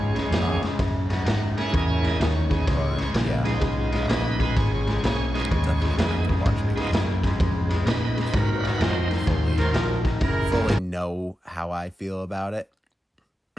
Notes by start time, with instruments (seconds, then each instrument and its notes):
Already playing: fingered electric bass G#2, clean electric guitar C#3 G#3, tonewheel organ G#3 C#4
0.15 clean electric guitar C#3 G#3, snare, ride
0.31 fingered electric bass F2, clean electric guitar C#3 A#3, snare, ride
0.62 clean electric guitar C#3 G#3, muted fingered electric bass stroke, snare, ride
0.78 clean electric guitar F#2 C#3, fingered electric bass F#2, kick, snare, ride
1.10 clean electric guitar F#2 C#3, tonewheel organ F#5, snare, ride
1.25 clean electric guitar F#2 D#3, fingered electric bass G#2, snare, ride
1.56 clean electric guitar F#2 C#3, tonewheel organ A#3 C#4 E4 G#4, snare, ride
1.61 tonewheel organ F#5
1.73 fingered electric bass E2, clean electric guitar F#2 C#3, kick, ride
1.77 tonewheel organ D#5
1.90 tonewheel organ C#5
2.03 clean electric guitar F#2 C#3, snare, ride
2.07 tonewheel organ D#5
2.19 fingered electric bass D#2, clean electric guitar F#2 D#3, tonewheel organ C#5, snare, ride
2.50 clean electric guitar F#2 C#3, tonewheel organ G#3 B3 D#4 G#4, kick, snare, ride
2.67 fingered electric bass C#2, clean electric guitar C#3 G#3, kick, snare, ride
2.96 clean electric guitar C#3 G#3, snare, ride
3.14 fingered electric bass A#1, clean electric guitar C#3 A#3, snare, ride
3.43 clean electric guitar C#3 G#3, tonewheel organ G#3 B3 D#4 F4, snare, ride
3.61 fingered electric bass B1, clean electric guitar C#3 G#3, kick, snare, ride
3.92 clean electric guitar C#3 G#3, snare, ride
4.08 fingered electric bass A#1, clean electric guitar C#3 A#3, tonewheel organ A#4 B4, snare, ride
4.12 tonewheel organ D#4
4.27 tonewheel organ D#4 B4
4.39 clean electric guitar C#3 G#3, tonewheel organ G#3 B3 D#4 F4, kick, snare, ride
4.44 tonewheel organ B4
4.56 fingered electric bass G#1, clean electric guitar C#3 G#3, tonewheel organ G#4 C#5, kick, snare, ride
4.75 tonewheel organ G#4 C#5
4.87 clean electric guitar C#3 G#3, tonewheel organ G#4 C#5, snare, ride
5.03 fingered electric bass B1, clean electric guitar C#3 A#3, tonewheel organ G#4 C#5, snare, ride
5.34 clean electric guitar C#3 G#3, tonewheel organ G#3 B3 D#4 F4, snare, ride
5.51 fingered electric bass D#2, clean electric guitar C#3 G#3, kick, ride
5.81 clean electric guitar C#3 G#3, snare, ride
5.98 fingered electric bass F2, clean electric guitar C#3 A#3, tonewheel organ G#3 B3 D#4 G#4, snare, ride
6.29 clean electric guitar C#3 G#3, kick, snare, ride
6.46 fingered electric bass G#2, clean electric guitar C#3 G#3, kick, ride
6.76 clean electric guitar C#3 G#3, tonewheel organ G#3 B3 D#4 F4, snare, ride
6.92 fingered electric bass F#2, clean electric guitar C#3 A#3, snare, ride
7.23 clean electric guitar C#3 G#3, kick, snare, ride
7.39 fingered electric bass F2, clean electric guitar C#3 G#3, kick, ride
7.69 clean electric guitar C#3 G#3, snare, ride
7.86 fingered electric bass A#2, clean electric guitar C#3 A#3, tonewheel organ D#4 A#4, snare, ride
7.90 tonewheel organ B4
8.04 tonewheel organ D#4 B4
8.17 clean electric guitar C#3 G#3, snare, ride
8.22 tonewheel organ D#4 B4
8.32 clean electric guitar G#2 D#3, fingered electric bass G#2, horn section C4 F#4 A#4, tonewheel organ F#4, kick, snare, ride
8.36 tonewheel organ B4
8.53 tonewheel organ F#4 B4
8.62 clean electric guitar G#2 D#3, snare, ride
8.67 tonewheel organ F#4 B4
8.79 fingered electric bass F2, clean electric guitar G#2 F3, tonewheel organ F#3 A#3 C4 D#4, snare, ride
8.84 tonewheel organ C5
9.10 clean electric guitar G#2 D#3, snare, ride
9.27 fingered electric bass D#2, clean electric guitar G#2 D#3, kick, snare, ride
9.57 clean electric guitar G#2 D#3, horn section C4 F#4 A#4, snare, ride
9.73 fingered electric bass A#1, clean electric guitar G#2 F3, snare, ride
10.04 clean electric guitar G#2 D#3, kick, snare, ride
10.21 fingered electric bass F#1, clean electric guitar F#2 C#3, horn section E4 G#4 A#4, kick, ride
10.52 clean electric guitar F#2 C#3, snare, ride
10.68 fingered electric bass G#1, clean electric guitar F#2 D#3, snare, ride